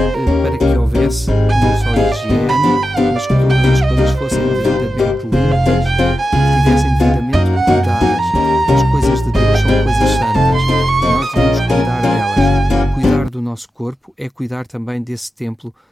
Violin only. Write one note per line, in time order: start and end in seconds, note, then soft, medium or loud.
0.00 0.15 C5 medium
0.14 0.47 A#4 medium
1.49 1.80 G#5 medium
1.83 1.95 G5 medium
1.96 2.13 F5 medium
2.12 2.17 D5 medium
2.16 2.29 D#5 medium
2.49 2.84 B5 medium
2.83 2.97 G5 medium
2.96 3.18 F5 medium
3.16 3.30 D5 medium
3.50 3.85 G5 medium
3.83 4.17 D#5 medium
4.17 5.14 C5 medium
5.33 5.53 C5 medium
5.52 5.84 F5 medium
5.85 6.16 G5 medium
6.19 7.16 G#5 medium
7.33 7.42 D#5 medium
7.54 7.85 F#5 medium
7.86 8.20 G#5 medium
8.18 9.20 A#5 medium
9.35 9.56 D#5 medium
9.54 9.86 G5 medium
9.87 10.23 G#5 medium
10.22 10.36 A#5 medium
10.34 10.54 A5 loud
10.54 10.90 C6 medium
10.88 11.23 C#6 loud
11.22 11.36 D#6 loud
11.36 11.55 D#5 loud
11.59 11.69 G5 medium
11.70 13.00 G#5 medium